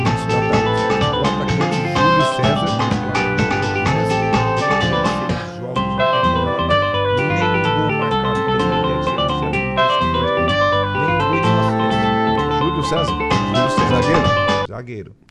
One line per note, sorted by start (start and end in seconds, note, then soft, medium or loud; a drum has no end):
0.00 0.29 G4 medium
0.04 0.51 A1 medium
0.04 0.98 A2 medium
0.04 0.78 C4 medium
0.04 0.28 A4 medium
0.04 1.72 A4 loud
0.04 kick medium
0.04 cross-stick medium
0.04 muted conga soft
0.04 low agogo medium
0.04 shekere medium
0.18 shekere soft
0.28 1.02 G4 medium
0.28 0.41 A4 medium
0.28 closed hi-hat soft
0.28 muted conga soft
0.28 low conga medium
0.28 shekere medium
0.42 0.53 G4 medium
0.42 shekere soft
0.52 0.76 A1 medium
0.52 0.99 A3 medium
0.52 0.99 E4 soft
0.52 0.66 A4 medium
0.52 kick medium
0.52 cross-stick medium
0.52 high conga medium
0.52 low agogo medium
0.52 shekere medium
0.66 0.89 B4 medium
0.66 shekere soft
0.77 0.99 C4 medium
0.77 closed hi-hat soft
0.77 muted conga soft
0.77 shekere medium
0.89 1.00 C2 medium
0.89 1.01 A4 medium
0.89 cross-stick medium
0.89 low agogo medium
0.99 1.24 D2 medium
0.99 1.94 D3 medium
0.99 1.72 C4 medium
0.99 1.13 D5 medium
0.99 kick medium
0.99 muted conga soft
0.99 shekere medium
1.13 1.24 B4 medium
1.23 1.47 C2 medium
1.23 1.48 F4 medium
1.23 1.47 C5 medium
1.23 cross-stick medium
1.23 closed hi-hat soft
1.23 high conga medium
1.23 low agogo medium
1.23 shekere medium
1.48 1.96 F3 medium
1.48 1.94 F4 medium
1.48 1.60 A4 medium
1.48 kick medium
1.48 shekere medium
1.60 1.94 D3 medium
1.60 1.71 F4 medium
1.60 cross-stick medium
1.60 low agogo medium
1.60 shekere soft
1.71 1.94 C4 medium
1.71 1.84 A4 medium
1.71 closed hi-hat soft
1.71 high conga medium
1.71 shekere medium
1.85 1.96 F4 medium
1.85 shekere soft
1.94 2.19 C2 loud
1.94 2.91 C3 medium
1.94 2.89 D4 medium
1.94 2.40 C5 loud
1.94 2.18 C5 medium
1.94 kick medium
1.94 cross-stick medium
1.94 muted conga soft
1.94 low agogo medium
1.94 shekere medium
2.09 shekere soft
2.19 4.09 G4 medium
2.19 2.31 E5 medium
2.19 closed hi-hat soft
2.19 muted conga soft
2.19 shekere medium
2.32 2.43 C5 medium
2.32 shekere soft
2.43 2.66 C2 medium
2.43 2.66 B2 medium
2.43 2.56 E5 medium
2.43 kick medium
2.43 cross-stick medium
2.43 high conga medium
2.43 low agogo medium
2.43 shekere medium
2.56 2.79 D5 medium
2.56 shekere soft
2.66 2.91 A2 medium
2.66 3.89 B4 medium
2.66 closed hi-hat soft
2.66 shekere medium
2.78 2.90 C3 medium
2.78 2.91 C5 medium
2.78 cross-stick medium
2.78 low agogo medium
2.78 shekere soft
2.90 3.14 G1 medium
2.90 3.86 G2 medium
2.90 3.38 G3 soft
2.90 3.63 B3 medium
2.90 3.14 F4 medium
2.90 muted clean electric guitar stroke medium
2.90 kick medium
2.90 muted conga soft
2.90 high conga medium
2.90 shekere medium
3.03 muted clean electric guitar stroke medium
3.15 3.49 B1 medium
3.15 3.39 F4 medium
3.15 3.38 G4 medium
3.15 cross-stick medium
3.15 closed hi-hat soft
3.15 low agogo medium
3.15 shekere medium
3.38 3.84 G3 medium
3.38 3.84 F4 medium
3.38 3.51 A4 medium
3.38 kick medium
3.38 high conga medium
3.38 shekere loud
3.50 3.84 G1 medium
3.50 3.62 G4 medium
3.50 cross-stick medium
3.50 low agogo medium
3.50 shekere soft
3.62 3.84 B3 medium
3.62 3.75 A4 medium
3.62 closed hi-hat soft
3.62 shekere medium
3.74 3.86 G4 medium
3.74 shekere soft
3.85 4.31 A1 medium
3.85 4.34 A2 medium
3.85 4.79 C4 medium
3.85 4.09 A4 medium
3.85 4.39 A4 medium
3.85 kick medium
3.85 cross-stick medium
3.85 muted conga soft
3.85 low agogo medium
3.85 shekere medium
3.98 shekere soft
4.09 4.82 G4 medium
4.09 4.22 A4 medium
4.09 closed hi-hat soft
4.09 muted conga soft
4.09 low conga medium
4.09 shekere medium
4.22 4.32 G4 medium
4.33 4.56 A1 medium
4.33 4.58 B2 medium
4.33 4.43 A4 medium
4.33 kick medium
4.33 cross-stick medium
4.33 high conga medium
4.33 low agogo medium
4.33 shekere medium
4.37 4.59 C5 loud
4.45 4.67 A4 medium
4.45 shekere soft
4.57 4.80 C3 medium
4.57 closed hi-hat medium
4.57 muted conga soft
4.57 shekere medium
4.61 5.50 D5 medium
4.68 4.80 C2 medium
4.68 4.80 A4 medium
4.68 cross-stick medium
4.68 low agogo medium
4.80 5.04 D2 loud
4.80 5.25 D3 medium
4.80 6.23 F3 soft
4.80 5.26 C4 soft
4.80 5.26 F4 medium
4.80 5.04 A4 medium
4.80 4.92 D5 medium
4.80 kick medium
4.80 muted conga soft
4.80 shekere medium
4.93 5.04 B4 medium
4.93 shekere soft
5.04 5.17 C2 medium
5.04 5.26 A4 medium
5.04 5.27 C5 medium
5.04 cross-stick medium
5.04 closed hi-hat soft
5.04 high conga medium
5.04 low agogo medium
5.04 shekere medium
5.29 kick medium
5.29 crash medium
5.76 5.98 C2 medium
5.76 6.70 C3 medium
5.76 5.99 C5 medium
5.98 6.43 C5 loud
5.98 6.12 E5 medium
6.13 6.23 D5 medium
6.23 6.46 E2 loud
6.23 6.68 G3 medium
6.23 6.69 E4 soft
6.23 6.35 C5 medium
6.35 6.58 B4 medium
6.46 6.68 D5 medium
6.59 6.70 E2 medium
6.59 6.70 C5 medium
6.68 6.93 G1 medium
6.68 7.63 G2 medium
6.68 7.07 D5 loud
6.68 6.82 D5 medium
6.82 6.93 C5 medium
6.93 7.16 G1 medium
6.93 7.17 B4 medium
7.05 7.40 B4 medium
7.17 7.62 G3 medium
7.17 7.63 F4 medium
7.17 7.30 G4 medium
7.29 7.63 G1 medium
7.29 7.41 F4 medium
7.40 7.54 A4 medium
7.40 7.91 B4 medium
7.54 7.65 G4 medium
7.64 7.87 A1 medium
7.64 8.11 A2 medium
7.64 7.88 A4 medium
7.89 8.01 G4 medium
7.89 9.31 A4 medium
8.02 8.11 C5 medium
8.11 8.34 C2 loud
8.11 8.35 B2 medium
8.11 8.24 A4 medium
8.25 8.47 C5 medium
8.35 8.59 C3 medium
8.47 8.58 C2 medium
8.47 8.59 A4 medium
8.58 8.81 D2 loud
8.58 9.06 D3 medium
8.58 9.54 F3 medium
8.58 9.52 C4 medium
8.58 9.53 F4 medium
8.58 8.71 C5 medium
8.72 8.83 A4 medium
8.83 9.06 D2 medium
8.83 9.06 C5 medium
9.06 9.28 E3 medium
9.06 9.18 C5 medium
9.18 9.52 D2 medium
9.18 9.29 D5 medium
9.28 9.53 D3 medium
9.28 9.42 C5 medium
9.43 9.53 A4 medium
9.53 9.76 C2 loud
9.53 10.48 C3 medium
9.53 9.76 G4 medium
9.77 10.25 C5 loud
9.77 9.89 E5 medium
9.90 10.00 D5 medium
10.01 10.23 E2 loud
10.01 10.46 G3 medium
10.01 10.46 E4 medium
10.01 10.13 C5 medium
10.14 10.36 B4 medium
10.23 10.48 D5 loud
10.37 10.48 E2 medium
10.37 10.48 G4 medium
10.48 10.71 G1 loud
10.48 11.19 G2 medium
10.48 10.60 D5 medium
10.48 10.85 D5 loud
10.61 10.72 C5 medium
10.72 10.95 G1 medium
10.72 10.95 B4 medium
10.84 11.22 B4 loud
10.95 11.07 G4 medium
11.08 11.41 G1 medium
11.08 11.19 F4 medium
11.20 11.42 G2 medium
11.20 11.31 A4 medium
11.20 11.71 C5 loud
11.33 11.43 G4 medium
11.43 11.65 A1 medium
11.43 12.34 A2 medium
11.43 11.90 A3 medium
11.43 12.35 C4 medium
11.43 11.91 E4 medium
11.43 12.39 G4 medium
11.43 11.66 A4 medium
11.69 13.09 A4 loud
11.80 11.90 C5 medium
11.90 12.13 C2 medium
11.90 12.35 A3 medium
11.90 12.35 E4 medium
11.90 12.02 A4 medium
12.04 12.25 A4 medium
12.27 12.37 D2 medium
12.27 12.37 A4 medium
12.37 12.60 D2 medium
12.37 12.85 D3 medium
12.37 12.49 C5 medium
12.51 12.61 A4 medium
12.61 12.83 D2 medium
12.61 12.82 C5 medium
12.83 13.07 E3 medium
12.83 12.96 C5 medium
12.96 13.30 D2 medium
12.96 13.07 D5 medium
13.08 13.31 D3 medium
13.08 13.20 C5 medium
13.20 13.31 A4 medium
13.30 13.54 C2 medium
13.30 14.26 C3 medium
13.30 14.23 G3 medium
13.30 14.24 D4 medium
13.30 14.24 E4 medium
13.30 13.54 C5 medium
13.30 kick medium
13.30 cross-stick medium
13.30 muted conga soft
13.30 low agogo medium
13.30 shekere medium
13.35 14.66 G4 medium
13.54 14.05 C5 loud
13.54 13.66 E5 medium
13.54 closed hi-hat soft
13.54 shekere medium
13.66 muted clean electric guitar stroke medium
13.77 14.01 E2 loud
13.77 14.02 B2 medium
13.77 13.90 C5 medium
13.77 kick medium
13.77 cross-stick medium
13.77 high conga loud
13.77 low agogo medium
13.77 shekere medium
13.91 14.13 B4 medium
14.01 14.24 A2 medium
14.01 14.26 D5 medium
14.01 closed hi-hat medium
14.01 muted conga soft
14.01 shekere medium
14.14 14.24 E2 medium
14.14 14.24 C5 medium
14.14 cross-stick medium
14.14 low agogo medium
14.24 14.48 G1 loud
14.24 14.66 G2 medium
14.24 14.36 D5 medium
14.24 kick medium
14.24 muted conga soft
14.24 shekere medium
14.29 14.61 D5 loud
14.37 14.47 C5 medium
14.48 14.66 G1 medium
14.48 14.66 B4 medium
14.48 cross-stick medium
14.48 closed hi-hat soft
14.48 muted conga soft
14.48 high conga medium
14.48 low agogo medium
14.48 shekere medium